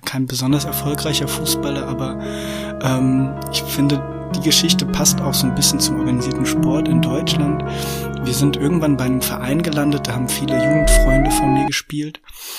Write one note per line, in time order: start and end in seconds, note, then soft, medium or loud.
0.50 2.81 C#2 soft
0.70 1.67 G#4 soft
0.90 1.27 A#4 soft
1.09 1.47 E4 soft
1.29 3.17 A#4 soft
1.48 1.86 E4 soft
1.69 2.24 G#4 soft
1.88 3.35 E4 soft
2.06 2.43 G#3 soft
2.25 2.62 G#4 soft
2.44 6.34 G#3 soft
2.63 2.98 G#4 soft
2.82 5.05 C#2 soft
3.00 3.91 G#4 soft
3.18 3.54 A#4 soft
3.36 3.72 E4 soft
3.55 5.09 A#4 soft
3.74 4.10 E4 soft
3.92 4.48 G#4 soft
4.11 7.30 E4 soft
4.30 4.68 F#3 soft
4.49 4.87 G#4 soft
4.69 8.59 F#3 soft
4.88 8.78 G#4 soft
5.06 7.26 C#2 soft
5.25 6.18 F#4 soft
5.44 5.81 B4 soft
5.64 6.00 D#4 soft
5.82 7.31 B4 soft
6.01 6.37 D#4 soft
6.19 6.73 F#4 soft
6.38 7.31 D#4 soft
6.56 6.90 E3 soft
6.74 7.08 F#4 soft
6.91 7.30 E3 soft
7.10 7.46 F#4 soft
7.28 9.68 C#2 soft
7.47 8.42 F#4 soft
7.66 8.02 A#4 soft
7.84 8.21 C#4 soft
8.03 9.73 A#4 soft
8.22 8.61 C#4 soft
8.43 9.03 F#4 soft
8.62 11.68 C#4 soft
8.84 9.24 G#3 soft
9.04 9.47 F#4 soft
9.25 11.26 G#3 soft
9.48 9.88 F#4 soft
9.69 11.68 C#2 soft
9.89 10.88 F#4 soft
10.09 10.48 B4 soft
10.29 10.68 D#4 soft
10.49 11.68 B4 soft
10.49 11.29 E5 soft
10.69 11.06 D#4 soft
10.89 11.46 F#4 soft
11.07 11.68 D#4 soft
11.27 11.66 G#3 soft
11.27 11.68 G#5 medium
11.47 11.68 F#4 soft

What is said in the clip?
kein besonders erfolgreicher Fußballer, aber ähm, ich finde, die Geschichte passt auch so ein bisschen zum organisierten Sport in Deutschland. Wir sind irgendwann bei einem Verein gelandet, da haben viele Jugendfreunde von mir gespielt.